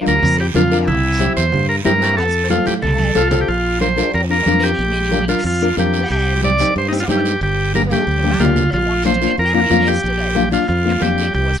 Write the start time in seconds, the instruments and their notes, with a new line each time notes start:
Already playing: nylon-string guitar D4 F4 A#4
0.06 fingered electric bass D2, transistor combo organ A#4, high conga, short guiro
0.22 fingered electric bass F2, low conga, long guiro
0.40 transistor combo organ G4
0.54 fingered electric bass F2, nylon-string guitar D4 F4 A#4, transistor combo organ F4, high conga, low conga, short guiro
0.70 nylon-string guitar D4 F4 A#4, short guiro
0.87 fingered electric bass C2, transistor combo organ E4, low conga, long guiro
1.19 nylon-string guitar C4 E4 G4, high conga, short guiro
1.37 fingered electric bass E2, transistor combo organ C5, short guiro
1.52 fingered electric bass G2, low conga, long guiro
1.69 transistor combo organ A#4
1.84 fingered electric bass G2, nylon-string guitar C4 E4 G4, transistor combo organ A#4, high conga, short guiro
2.00 nylon-string guitar C4 E4 G4, short guiro
2.17 fingered electric bass F2, transistor combo organ A4, long guiro
2.50 nylon-string guitar C4 F4 A4, transistor combo organ F4, high conga, short guiro
2.66 fingered electric bass A2, transistor combo organ G4, high conga, short guiro
2.82 fingered electric bass C2, transistor combo organ A4, low conga, long guiro
2.99 high conga
3.15 fingered electric bass C2, nylon-string guitar C4 F4 A4, transistor combo organ F4, high conga, short guiro
3.31 nylon-string guitar C4 F4 A4, low conga, short guiro
3.41 transistor combo organ G4
3.48 fingered electric bass A#1, transistor combo organ F4, long guiro
3.80 nylon-string guitar D4 F4 A#4, transistor combo organ C5, high conga, short guiro
3.96 nylon-string guitar D4 F4 A#4, short guiro
4.14 fingered electric bass F2, transistor combo organ A#4, long guiro
4.29 nylon-string guitar D4 F4 A#4, transistor combo organ A#4
4.46 fingered electric bass F2, nylon-string guitar D4 F4 A#4, high conga, short guiro
4.63 transistor combo organ G4, short guiro
4.79 fingered electric bass A#1, long guiro
5.11 nylon-string guitar D4 F4 A#4, high conga, short guiro
5.28 nylon-string guitar D4 F4 A#4, transistor combo organ F4, high conga, short guiro
5.44 fingered electric bass F2, transistor combo organ F4, long guiro
5.62 nylon-string guitar D4 F4 A#4
5.77 fingered electric bass F2, nylon-string guitar D4 F4 A#4, transistor combo organ G4, high conga, short guiro
5.94 short guiro
6.10 fingered electric bass C2, transistor combo organ G4, long guiro
6.43 nylon-string guitar C4 D#4 G4, transistor combo organ D5, high conga, short guiro
6.59 nylon-string guitar C4 D#4 G4, high conga, short guiro
6.76 fingered electric bass G2, transistor combo organ C5, long guiro
6.88 nylon-string guitar C4 D#4, transistor combo organ D#4
6.93 nylon-string guitar G4
7.00 transistor combo organ F4
7.08 fingered electric bass G2, nylon-string guitar C4 D#4 G4, transistor combo organ G4, high conga, short guiro
7.25 short guiro
7.41 fingered electric bass G1, transistor combo organ G4, long guiro
7.74 nylon-string guitar A#3 D4 G4, transistor combo organ A#4, high conga, short guiro
7.90 nylon-string guitar A#3 D4 G4, transistor combo organ G4, high conga, short guiro
8.07 fingered electric bass D2, long guiro
8.23 nylon-string guitar A#3 D4 G4, high conga
8.34 high conga
8.39 fingered electric bass D2, nylon-string guitar A#3 D4 G4, transistor combo organ F4, short guiro
8.45 low conga
8.56 low conga, short guiro
8.72 fingered electric bass A#1, transistor combo organ F4, long guiro
9.05 nylon-string guitar A#3 D4 F4, transistor combo organ C5, high conga, short guiro
9.21 nylon-string guitar A#3 D4 F4, short guiro
9.38 fingered electric bass F2, transistor combo organ A#4, long guiro
9.53 nylon-string guitar A#3 D4 F4, transistor combo organ A#4
9.69 fingered electric bass F2, nylon-string guitar A#3 D4 F4, high conga, short guiro
9.87 transistor combo organ G4, short guiro
10.03 fingered electric bass A#1, long guiro
10.35 nylon-string guitar A#3 D4 F4, high conga, short guiro
10.51 nylon-string guitar A#3 D4 F4, transistor combo organ F4, high conga, short guiro
10.68 fingered electric bass F2, transistor combo organ F4, long guiro
10.85 nylon-string guitar A#3 D4 F4
11.00 fingered electric bass F2, nylon-string guitar A#3 D4 F4, transistor combo organ G4, high conga, short guiro
11.18 short guiro
11.34 fingered electric bass C2, transistor combo organ G4, long guiro